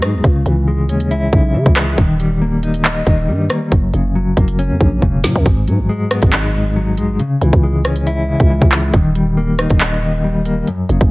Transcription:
Already playing: G#2 F#3 D#4
0.02 G#2 G#3, cross-stick, closed hi-hat
0.14 D#2
0.24 C#2 C#3, kick, closed hi-hat
0.46 C#2 E3, closed hi-hat
0.68 G#3
0.89 D#2 C#4, closed hi-hat
1.00 closed hi-hat
1.11 C#2 E4, closed hi-hat
1.33 B1 C#3, kick
1.55 C#3 E3
1.66 C#2, kick
1.76 G#3, cross-stick, clap, closed hi-hat
1.98 D#1 D#3, kick, closed hi-hat
2.20 G3, closed hi-hat
2.42 A#3
2.63 D#4, closed hi-hat
2.74 closed hi-hat
2.85 D#5, clap, closed hi-hat
3.07 D#1 D#3, kick
3.28 G2 G3
3.50 A#3, cross-stick, closed hi-hat
3.72 F#1 F#2, kick, closed hi-hat
3.94 F#1 C#3, closed hi-hat
4.15 F#3
4.37 F#1 A#3, kick, closed hi-hat
4.48 closed hi-hat
4.59 C#4, closed hi-hat
4.70 F#2
4.81 A#1 F#2, kick
5.02 E1 C#3, kick
5.24 A#2 F#3, snare, closed hi-hat
5.36 F#2, kick
5.46 G#1 G#2, kick, closed hi-hat
5.67 G#2 F#3, closed hi-hat
5.79 G#1
5.89 G#3
6.11 B3, cross-stick, closed hi-hat
6.22 G#1, kick, closed hi-hat
6.33 D#4, clap, closed hi-hat
6.54 G#2
6.76 F#3
6.98 B1 G#3, closed hi-hat
7.10 G#1
7.20 C#3, closed hi-hat
7.41 C#2 E3, closed hi-hat
7.53 C#2, kick
7.63 G#3
7.85 C#4, cross-stick, closed hi-hat
7.96 closed hi-hat
8.07 E4, closed hi-hat
8.28 C#3
8.40 C#2, kick
8.50 E3
8.62 C#2, kick
8.71 G#3, clap, closed hi-hat
8.94 D#1 D#3, kick, closed hi-hat
9.15 G3, closed hi-hat
9.37 A#3
9.59 D#4, cross-stick, closed hi-hat
9.70 D#1, kick, closed hi-hat
9.80 D#5, clap, closed hi-hat
10.02 D#3
10.24 G3
10.45 A#3, closed hi-hat
10.67 F#2, closed hi-hat
10.89 F#1 C#3, closed hi-hat
11.01 F#1, kick

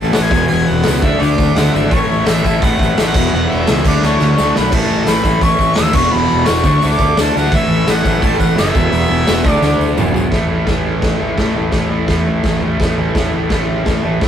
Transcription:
Already playing: A2 E3 A3 A5
0.13 A2 E3 A3 F#5, snare, open hi-hat, tambourine
0.18 A1
0.23 G#5
0.30 E1 E2 B2 E3, kick, tambourine
0.48 E1 E2 B2 E3 G#5, open hi-hat
0.53 tambourine
0.69 E1 F#5, tambourine
0.83 C#2 E2 B2 E3, snare, open hi-hat
0.88 tambourine
1.02 D2 D3 A3 D4 E5, kick
1.19 D2 D3 A3 D4 D5, open hi-hat, tambourine
1.38 D2, kick, tambourine
1.53 D2 F#5, snare, open hi-hat
1.58 D3 A3 D4, tambourine
1.73 G#1 D3 A3 D4 E5, tambourine
1.91 A1 A2 E3 A3 C#5, kick, open hi-hat, tambourine
2.10 A1, tambourine
2.26 A1 A2 E3 A3 E5, snare, open hi-hat, tambourine
2.44 A1 A2 E3 A3, kick, tambourine
2.62 A1 A2 E3 A3 F#5, kick, open hi-hat, tambourine
2.79 A1, kick, tambourine
2.97 A1 A2 E3 A3 E5, snare, open hi-hat, tambourine
3.08 F#5
3.14 E1 E2 B2 E3, kick, tambourine, crash
3.33 E1 E2 B2 E3 F#5, tambourine
3.49 E1 E5, tambourine
3.67 C#2 E2 B2 E3, snare, open hi-hat, tambourine
3.85 D2 D3 A3 D4 D5, kick, tambourine, crash
4.02 D2 D3 A3 D4 C#5, snare, tambourine
4.20 D2, snare, tambourine
4.38 D2 D3 A3 D4 C#6, snare, tambourine
4.53 D3 A5, snare
4.57 B1 A3 D4 B5, tambourine
4.72 A1 A2 E3 A3 A5, kick, open hi-hat, crash
4.88 A1, tambourine
5.06 A1 A2 E3 A3 B5, snare, open hi-hat, tambourine
5.24 A1 A2 E3 A3, kick, tambourine
5.41 A1 A2 E3 A3 C#6, kick, open hi-hat, tambourine
5.59 A1, kick, tambourine
5.75 D#2 A2 E3 A3 E6, snare, open hi-hat, tambourine
5.93 E1 E2 B2 E3 C#6, kick, tambourine, crash
6.12 E1 E2 B2 E3 B5, tambourine
6.30 E1, tambourine
6.46 E1 E2 B2 E3 C#6, snare, open hi-hat, tambourine
6.64 D2 D3 A3 D4, kick, tambourine
6.81 D2 D3 A3 D4 D6, open hi-hat, tambourine
6.99 D2, kick, tambourine
7.17 D2 D3 A3 D4, snare, open hi-hat, tambourine
7.21 A5
7.36 D2 D3 A3 D4 F#5, tambourine
7.51 A1 A2 E3 A3, kick, open hi-hat
7.56 E5
7.68 A1, tambourine
7.87 A1 A2 E3 A3 F#5, snare, open hi-hat, tambourine
8.04 A1 A2 E3 A3, kick, tambourine
8.22 A1 A2 E3 A3 A5, kick, open hi-hat, tambourine
8.40 A1 F#5, kick, tambourine
8.56 F#1 A2 E3 A3 E5, snare, open hi-hat, tambourine
8.73 E1 E2 B2 E3, kick, tambourine
8.91 E1 E2 B2 E3, open hi-hat, tambourine
9.10 E1, tambourine
9.27 E1 E2 B2 E3, snare, open hi-hat, tambourine
9.45 D2 D3 A3 D4, kick, tambourine
9.50 D5
9.61 D2 D3 A3 D4, snare, tambourine
9.78 D2, tambourine
9.95 E1 E2 B2, mid tom, tambourine
9.99 E3
10.11 B1 E2 B2 E3, floor tom
10.16 tambourine
10.31 A1 A2 E3 A3, kick, snare, floor tom
10.49 A1 E3 A3, floor tom
10.66 A1 A2 E3 A3, kick, snare, floor tom
10.86 floor tom
11.02 A1, kick, snare, floor tom
11.20 A1 E3 A3, floor tom
11.37 A1 A2 E3 A3, kick, snare, floor tom
11.52 E3 A3, floor tom
11.57 A1
11.72 A1 A2 E3 A3, kick, snare, floor tom
11.90 E3 A3, floor tom
12.08 E2 A2 E3, kick, snare, floor tom
12.12 A3
12.26 A1, floor tom
12.43 A1, kick, snare, floor tom
12.61 A1 A3, floor tom
12.65 E3
12.80 A1 A2 E3 A3, kick, snare, floor tom
12.97 E3 A3, floor tom
13.15 A1 A2 E3 A3, kick, snare, floor tom
13.33 A1 A3, floor tom
13.38 E3
13.50 A1 A2 E3, kick, snare, floor tom
13.56 A3
13.68 floor tom
13.86 A1, kick, snare, floor tom
14.03 A1 E3 A3, floor tom
14.21 A1 A2 E3, kick, snare, floor tom

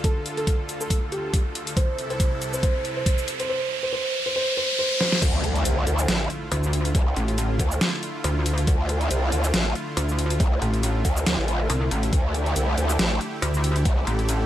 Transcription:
Already playing: D2 D3 F4 A4, riser
0.04 A4, kick, closed hi-hat
0.26 closed hi-hat
0.37 A4, closed hi-hat
0.47 kick, closed hi-hat
0.69 closed hi-hat, shaker
0.81 A4, shaker
0.90 kick, closed hi-hat
1.12 G4, closed hi-hat
1.34 kick, closed hi-hat
1.55 open hi-hat
1.67 closed hi-hat
1.77 C2 C3 E4 A4 C5, kick, closed hi-hat
1.98 closed hi-hat
2.10 C5, closed hi-hat
2.20 kick, closed hi-hat, shaker
2.42 closed hi-hat, shaker
2.53 C5, shaker
2.63 C5, kick, closed hi-hat
2.85 closed hi-hat
2.96 C5
3.06 kick, closed hi-hat
3.18 shaker
3.28 open hi-hat
3.40 C5, closed hi-hat
3.49 C5
3.83 C5
3.93 C5
4.26 C5
4.36 C5
4.57 C5
4.79 C5
5.01 C5, snare
5.12 snare
5.22 D2 D3 A3 E4 F4, kick, closed hi-hat, crash, impact
5.44 closed hi-hat
5.55 closed hi-hat
5.65 C2, closed hi-hat, shaker
5.87 D2, closed hi-hat, shaker
5.99 shaker
6.08 A1, snare, closed hi-hat
6.30 closed hi-hat
6.52 D2, closed hi-hat
6.63 shaker
6.73 open hi-hat
6.85 closed hi-hat
6.95 C2, kick, closed hi-hat
7.16 A1, closed hi-hat
7.28 closed hi-hat
7.38 closed hi-hat, shaker
7.59 D2, kick, closed hi-hat, shaker
7.71 shaker
7.81 snare, closed hi-hat
8.03 closed hi-hat
8.24 D2, closed hi-hat
8.46 open hi-hat
8.58 closed hi-hat
8.67 D2, kick, closed hi-hat
8.89 closed hi-hat
9.01 closed hi-hat
9.11 C2, closed hi-hat, shaker
9.32 D2, closed hi-hat, shaker
9.44 shaker
9.54 A1, snare, closed hi-hat
9.75 closed hi-hat
9.97 D2, closed hi-hat
10.09 shaker
10.19 open hi-hat
10.30 closed hi-hat
10.40 C2, kick, closed hi-hat
10.62 A1, closed hi-hat
10.74 closed hi-hat
10.83 closed hi-hat, shaker
11.05 D2, kick, closed hi-hat, shaker
11.17 shaker
11.26 D2, snare, closed hi-hat
11.38 A1
11.48 closed hi-hat
11.70 C2, closed hi-hat
11.91 A1, open hi-hat
12.03 closed hi-hat
12.13 D2 G4, kick, closed hi-hat
12.34 closed hi-hat
12.46 closed hi-hat
12.56 C2, closed hi-hat, shaker
12.78 D2, closed hi-hat, shaker
12.89 shaker
12.99 A1, snare, closed hi-hat
13.21 closed hi-hat
13.42 D2, closed hi-hat
13.54 shaker
13.64 open hi-hat
13.76 closed hi-hat
13.85 C2, kick, closed hi-hat
14.07 A1, closed hi-hat
14.19 closed hi-hat
14.29 closed hi-hat, shaker

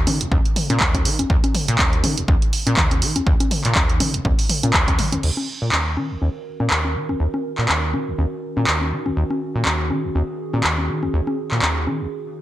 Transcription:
0.07 D#3, open hi-hat, mid tom, high conga
0.21 D#2, closed hi-hat
0.32 D#2, kick, high conga
0.45 closed hi-hat
0.56 open hi-hat, mid tom
0.70 A#2, closed hi-hat, high conga
0.80 D#2, kick, clap
0.95 kick, closed hi-hat, high conga
1.05 D#3, open hi-hat
1.19 D#2, closed hi-hat, high conga
1.30 D#2, kick
1.44 closed hi-hat, high conga
1.55 open hi-hat, mid tom
1.68 A#2, closed hi-hat
1.79 D#2, kick, clap, high conga
1.93 closed hi-hat
2.04 D#3, open hi-hat, mid tom, high conga
2.17 D#2, closed hi-hat
2.28 D#2, kick, high conga
2.42 closed hi-hat
2.53 open hi-hat
2.67 A#2, closed hi-hat, high conga
2.77 D#2, kick, clap, mid tom
2.91 closed hi-hat, high conga
3.02 D#3, open hi-hat
3.16 D#2, closed hi-hat, high conga
3.27 D#2, kick
3.40 closed hi-hat, high conga
3.51 open hi-hat, mid tom
3.64 A#2, clap, closed hi-hat
3.75 D#2, kick, clap, high conga
3.90 closed hi-hat
4.00 D#3, open hi-hat, mid tom, high conga
4.14 D#2, closed hi-hat
4.25 D#2, kick, high conga
4.39 open hi-hat
4.49 open hi-hat, mid tom
4.63 A#2, closed hi-hat, high conga
4.74 D#2, kick, clap
4.88 kick, closed hi-hat, high conga
4.99 D#3, open hi-hat, high tom
5.12 D#2, closed hi-hat, mid tom, high conga
5.23 D#2 D#3 C#4 F#4 A#4, crash
5.37 high conga
5.62 A#2
5.72 D#2, clap, high conga
5.97 D#3, high conga
6.11 D#2
6.22 D#2, high conga
6.60 A#2, high conga
6.70 D#2, clap
6.85 high conga
6.95 D#3
7.09 D#2, high conga
7.20 D#2
7.34 high conga
7.58 A#2, clap
7.69 D#2, clap, high conga
7.94 D#3, high conga
8.08 D#2
8.18 D#2, high conga
8.57 A#2, high conga
8.67 D#2, clap
8.81 high conga
8.92 D#3
9.06 D#2, high conga
9.17 D#2 G#4
9.31 high conga
9.55 A#2
9.65 D#2, clap, high conga
9.90 D#3, high conga
10.04 D#2
10.15 D#2, high conga
10.53 A#2, high conga
10.64 D#2, clap
10.78 high conga
10.89 D#3
11.03 D#2, high conga
11.13 D#2
11.27 high conga
11.51 A#2, clap
11.62 D#2, clap, high conga
11.87 D#3, high conga
12.01 D#2

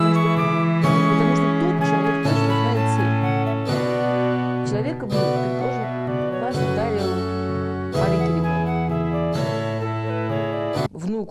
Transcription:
Already playing: E3 G#3 E4 G#4 E6
0.15 C#6
0.37 D6, frame drum
0.82 G#3 C#4 E4 G#4 C#6, frame drum
1.79 C#4 G#4 G#5, frame drum
2.04 G#5
2.23 A2 C#4 E4 A4, frame drum
2.27 A2 A5
2.49 B5
2.74 C#4 A4 A5
2.98 G#5
3.21 F#5, frame drum
3.46 E5
3.66 B2 B3 D4 F#4, frame drum
3.70 B2 E5
3.75 D5
4.65 frame drum
5.10 B2 B3 D4 F#4 D5, frame drum
5.36 E5
5.60 B3 F#4 F#5
5.84 E5
6.07 B3 F#4 D5, frame drum
6.32 C#5
6.51 F#2 A3 C#4 F#4, frame drum
6.55 F#2 C#4 B4
6.78 G#4
6.98 A3 C#4 F#4
7.02 C#4 F#4 A4
7.49 frame drum
7.92 E2 B3 E4 G#4, frame drum
7.97 E5
8.20 F#5
8.42 E4 G#4 G#5
8.66 F#5
8.89 E4 G#4 E5, frame drum
9.13 D5
9.33 A2 A3 C#4 E4 A4 C#5, frame drum
9.37 A2 E4
9.81 E4 A4
9.85 A4
10.06 C#5
10.10 B4
10.29 G#4 C#5, frame drum
10.53 D5
10.73 B2 B3 D4 F#4 E5, frame drum
10.78 B2

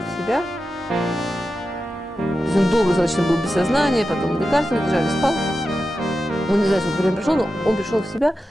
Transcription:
Already playing: A1 C4 F4
0.27 D4
0.58 C4 D#4
0.89 A#1 F3 A#3 D4
1.53 A#3
2.18 D#2 G3 A#3 A#4
2.50 G3 A#3
2.82 D#2 G3 A#3
3.13 G3 A#3 D5
3.44 D#2 G#3 C4 D#5
3.76 G#3 C4
4.08 D#2 G#3 C4
4.39 G#3 C4 F5
4.70 D#2 G3 A#3 G5
5.04 G3 A#3
5.35 D#2 G3 A#3 C4
5.66 G3 A#3 D#5
5.98 D#2 G3 A#3 C5
6.29 G3 A#3 A#4
6.60 D#2 G3 A#3
6.92 G3 A#3
7.23 G#1 F3 C4 C5
7.55 F3 C4
7.86 G#1 F3 G#3 C4

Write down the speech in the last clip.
в себя, то есть он долго достаточно был без сознания, потом лекарства держали, спал. Он не знает, сколько времени прошло, но он пришел в себя